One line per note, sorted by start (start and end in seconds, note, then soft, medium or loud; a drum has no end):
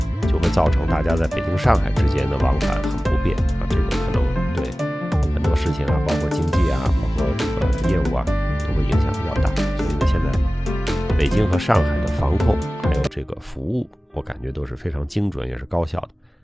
0.00 0.13 A1 loud
0.00 0.43 A2 medium
0.00 0.65 C3 medium
0.00 1.27 C3 medium
0.00 6.49 A3 medium
0.00 1.30 C4 medium
0.00 1.30 E4 medium
0.00 closed hi-hat loud
0.12 0.22 A2 loud
0.23 0.64 A1 loud
0.23 0.40 G3 medium
0.23 1.31 A3 medium
0.23 0.39 G4 medium
0.23 kick loud
0.23 closed hi-hat medium
0.44 1.31 A2 medium
0.44 0.62 A3 medium
0.44 0.61 A4 medium
0.44 snare loud
0.44 closed hi-hat medium
0.66 1.29 A1 loud
0.66 1.31 C3 medium
0.66 0.83 B3 medium
0.66 0.83 B4 medium
0.66 kick loud
0.88 1.31 E3 medium
0.88 1.05 C4 medium
0.88 1.05 C5 medium
1.10 1.31 B3 medium
1.10 cross-stick loud
1.10 closed hi-hat medium
1.17 closed hi-hat medium
1.24 closed hi-hat medium
1.31 1.74 G2 medium
1.31 3.04 D3 medium
1.31 3.03 G3 medium
1.31 1.73 D4 medium
1.31 3.04 G4 medium
1.31 1.72 D5 loud
1.31 closed hi-hat medium
1.53 2.39 D3 medium
1.64 1.74 G1 loud
1.64 kick loud
1.64 closed hi-hat medium
1.75 1.96 G1 loud
1.75 2.17 G2 medium
1.75 closed hi-hat loud
1.96 2.17 G2 loud
1.96 3.05 A3 medium
1.96 2.38 A3 medium
1.96 2.38 A4 medium
1.96 kick loud
1.96 closed hi-hat medium
2.18 3.05 G2 medium
2.18 closed hi-hat medium
2.40 3.03 G1 loud
2.40 3.05 D3 medium
2.40 2.57 C4 medium
2.40 2.57 C5 medium
2.40 kick loud
2.62 3.05 G3 medium
2.62 2.79 D4 medium
2.62 2.78 D5 loud
2.62 snare loud
2.73 closed hi-hat medium
2.84 3.01 A3 medium
2.84 3.05 D4 medium
2.84 3.00 A4 medium
2.84 cross-stick loud
2.84 closed hi-hat medium
2.91 closed hi-hat medium
2.98 closed hi-hat soft
3.05 3.37 F1 loud
3.05 3.48 F2 medium
3.05 6.50 C3 medium
3.05 4.77 F3 medium
3.05 3.47 C4 medium
3.05 4.77 F4 medium
3.05 3.46 C5 loud
3.05 kick loud
3.05 closed hi-hat medium
3.27 4.13 C3 medium
3.38 3.69 F1 loud
3.38 kick loud
3.38 closed hi-hat medium
3.49 3.91 F2 medium
3.49 closed hi-hat loud
3.70 4.12 F1 loud
3.70 3.88 G3 medium
3.70 4.79 A3 medium
3.70 3.87 G4 medium
3.70 kick loud
3.70 closed hi-hat medium
3.92 4.79 F2 medium
3.92 4.09 A3 medium
3.92 4.09 A4 medium
3.92 snare loud
3.92 closed hi-hat medium
4.14 4.48 F1 loud
4.14 4.79 C3 medium
4.14 4.31 B3 medium
4.14 4.31 B4 medium
4.14 kick loud
4.36 4.79 F3 medium
4.36 4.53 C4 medium
4.36 4.52 C5 medium
4.47 4.57 F2 loud
4.57 4.79 C4 medium
4.57 cross-stick loud
4.57 closed hi-hat medium
4.65 closed hi-hat medium
4.72 closed hi-hat medium
4.79 5.22 D3 loud
4.79 6.51 F3 medium
4.79 6.51 D4 medium
4.79 5.20 D4 medium
4.79 5.20 D5 loud
4.79 closed hi-hat medium
5.01 5.87 F3 medium
5.12 5.22 D3 loud
5.12 kick loud
5.12 closed hi-hat medium
5.23 5.44 D2 loud
5.23 5.65 D3 medium
5.23 closed hi-hat medium
5.44 5.65 D2 loud
5.44 5.86 A3 medium
5.44 6.53 C4 medium
5.44 5.85 A4 medium
5.44 kick loud
5.44 cross-stick loud
5.44 closed hi-hat medium
5.66 6.53 D3 medium
5.66 closed hi-hat medium
5.88 6.50 D3 loud
5.88 6.53 F3 medium
5.88 6.05 C4 medium
5.88 6.04 C5 medium
5.88 kick loud
6.10 6.53 A3 medium
6.10 6.27 D4 medium
6.10 6.26 D5 medium
6.10 snare loud
6.20 closed hi-hat medium
6.31 6.48 A3 medium
6.31 6.53 D4 loud
6.31 6.48 A4 medium
6.31 cross-stick loud
6.31 closed hi-hat medium
6.31 open hi-hat medium
6.37 closed hi-hat medium
6.42 closed hi-hat medium
6.48 closed hi-hat soft
6.53 6.76 A1 loud
6.53 6.95 A2 loud
6.53 8.25 C3 medium
6.53 8.25 A3 medium
6.53 8.25 C4 medium
6.53 6.94 C4 medium
6.53 8.25 E4 loud
6.53 6.94 C5 loud
6.53 kick loud
6.53 closed hi-hat medium
6.53 crash loud
6.75 6.85 C2 loud
6.75 7.61 C3 medium
6.86 7.31 A1 loud
6.86 kick loud
6.86 closed hi-hat medium
6.97 7.39 A2 medium
7.18 7.35 G3 medium
7.18 8.27 A3 medium
7.18 7.35 G4 medium
7.18 closed hi-hat medium
7.29 7.47 A2 loud
7.40 8.27 A2 medium
7.40 7.57 A3 medium
7.40 7.57 A4 medium
7.40 snare loud
7.40 closed hi-hat medium
7.45 7.61 A1 loud
7.62 8.24 A1 loud
7.62 8.27 C3 medium
7.62 7.79 B3 medium
7.62 7.78 B4 medium
7.62 kick loud
7.73 closed hi-hat medium
7.78 closed hi-hat medium
7.84 8.27 E3 medium
7.84 8.01 C4 medium
7.84 8.00 C5 medium
7.84 closed hi-hat medium
7.89 closed hi-hat soft
8.05 8.27 B3 medium
8.05 cross-stick loud
8.05 closed hi-hat medium
8.27 8.50 G1 loud
8.27 8.70 G2 medium
8.27 9.99 D3 medium
8.27 9.99 G3 medium
8.27 13.07 A3 medium
8.27 8.68 D4 medium
8.27 9.99 G4 loud
8.27 8.68 D5 loud
8.27 closed hi-hat medium
8.49 8.69 D2 medium
8.49 9.35 D3 medium
8.60 closed hi-hat medium
8.71 8.91 G1 loud
8.71 9.13 G2 medium
8.92 9.13 G2 loud
8.92 10.01 A3 medium
8.92 9.34 A3 medium
8.92 9.33 A4 medium
8.92 kick loud
8.92 closed hi-hat medium
9.14 10.01 G2 medium
9.14 closed hi-hat medium
9.36 9.98 G1 loud
9.36 10.01 D3 medium
9.36 9.53 C4 medium
9.36 9.52 C5 medium
9.36 kick loud
9.47 closed hi-hat medium
9.57 10.01 G3 medium
9.57 9.75 D4 medium
9.57 9.74 D5 loud
9.57 snare loud
9.79 9.96 A3 medium
9.79 10.01 D4 medium
9.79 9.96 A4 medium
9.79 cross-stick loud
9.79 open hi-hat medium
9.90 closed hi-hat medium
10.01 10.32 F1 loud
10.01 10.43 F2 loud
10.01 13.07 C3 medium
10.01 13.07 F3 medium
10.01 10.42 C4 medium
10.01 11.73 F4 medium
10.01 10.42 C5 loud
10.01 kick loud
10.01 closed hi-hat medium
10.23 11.08 C3 medium
10.34 11.07 F1 loud
10.34 kick loud
10.34 closed hi-hat medium
10.44 10.87 F2 medium
10.66 10.83 G3 medium
10.66 11.75 A3 medium
10.66 10.83 G4 medium
10.66 closed hi-hat medium
10.88 11.75 F2 medium
10.88 11.05 A3 medium
10.88 11.05 A4 medium
10.88 snare loud
10.88 closed hi-hat medium
11.10 11.44 F1 loud
11.10 11.75 C3 medium
11.10 11.27 B3 medium
11.10 11.26 B4 medium
11.10 kick loud
11.20 closed hi-hat medium
11.26 closed hi-hat medium
11.31 11.75 F3 medium
11.31 11.48 C4 medium
11.31 11.48 C5 medium
11.31 closed hi-hat medium
11.37 closed hi-hat soft
11.42 11.53 F2 loud
11.53 11.75 C4 medium
11.53 cross-stick loud
11.53 closed hi-hat medium
11.75 12.17 D2 loud
11.75 12.17 D3 loud
11.75 13.07 D4 medium
11.75 12.16 D4 medium
11.75 12.16 D5 loud
11.75 closed hi-hat medium
11.97 12.82 F3 medium
12.07 closed hi-hat medium
12.18 12.39 D2 loud
12.18 12.61 D3 medium
12.40 12.61 D2 loud
12.40 12.81 A3 medium
12.40 13.07 C4 medium
12.40 12.81 A4 medium
12.40 kick loud
12.40 cross-stick loud
12.40 closed hi-hat medium
12.62 13.07 D3 medium
12.62 closed hi-hat medium
12.84 13.07 D3 loud
12.84 13.07 F3 medium
12.84 13.01 C4 medium
12.84 13.00 C5 medium
12.84 kick loud
12.94 closed hi-hat medium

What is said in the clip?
就会造成大家在北京、上海之间的往返很不便啊。这个可能对很多事情啊，包括经济啊，包括这个业务啊。都会影响比较大，所以呢，现在北京和上海的防控还有这个服务，我感觉都是非常精准，也是高效的。